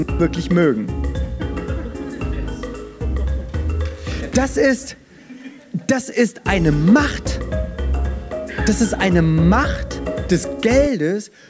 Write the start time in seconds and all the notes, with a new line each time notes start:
0.08 A#1 C4 C#4 F4 G#4, kick, shaker
0.35 A#4, shaker
0.51 cross-stick, shaker
0.62 G#4, shaker
0.88 C#2 C4 C#4 F4 G#4, kick, shaker
1.04 cross-stick, shaker
1.15 A#1 C5, kick, shaker
1.41 C4 C#4 F4 G#4 A#4, kick, cross-stick, shaker
1.57 G#4, cross-stick, shaker
1.68 C5, kick, shaker
1.94 C4 C#4 F4 G#4, shaker
2.10 shaker
2.21 G#1 A#3 C4 D#4 G4 G#4, kick, shaker
2.48 A#4, shaker
2.63 cross-stick, shaker
2.74 G#4, shaker
3.01 C2 A#3 C4 D#4 G4, kick, shaker
3.16 cross-stick, shaker
3.27 C5, kick, shaker
3.54 D#2 A#3 C4 D#4 G4 A#4, kick, cross-stick, shaker
3.69 G#4, shaker
3.80 C5, cross-stick, shaker
4.07 A#3 C4 D#4 G4, kick, cross-stick, shaker
4.22 shaker
4.33 kick, snare
6.46 F1 G#3 C4 F4 G4 G#4, kick, crash, low conga, shaker
6.72 A#4, shaker
6.88 A#4, cross-stick, low bongo, shaker
6.98 G#4, kick, high bongo, shaker
7.25 A#1 G#3 C4 F4 G4 C5, kick, low bongo, shaker
7.41 cross-stick, shaker
7.52 C5 D#5, kick, low conga, shaker
7.78 C2 G#3 C4 F4 G4 A#4, cross-stick, shaker
7.94 G#4 F5, low bongo, shaker
8.05 C5, kick, cross-stick, high bongo, low conga, shaker
8.31 G#3 C4 F4 G4 D#5, cross-stick, high bongo, shaker
8.47 shaker
8.58 A#1 C4 C#4 F4 G#4, kick, low conga, shaker
8.85 A#4, shaker
9.00 A#4, cross-stick, low bongo, shaker
9.11 G#4, kick, high bongo, shaker
9.37 C#2 C4 C#4 F4 G#4 C5, kick, low bongo, shaker
9.53 cross-stick, shaker
9.64 A#1 C5 C#5, kick, low conga, shaker
9.90 C4 C#4 F4 G#4 A#4, cross-stick, shaker
10.06 G#4 D#5, cross-stick, low bongo, shaker
10.17 C5, kick, cross-stick, high bongo, low conga, shaker
10.44 C4 C#4 F4 G#4 C#5, high bongo, shaker
10.59 shaker
10.70 G#1 A#3 C4 D#4 G4 G#4, kick, low conga, shaker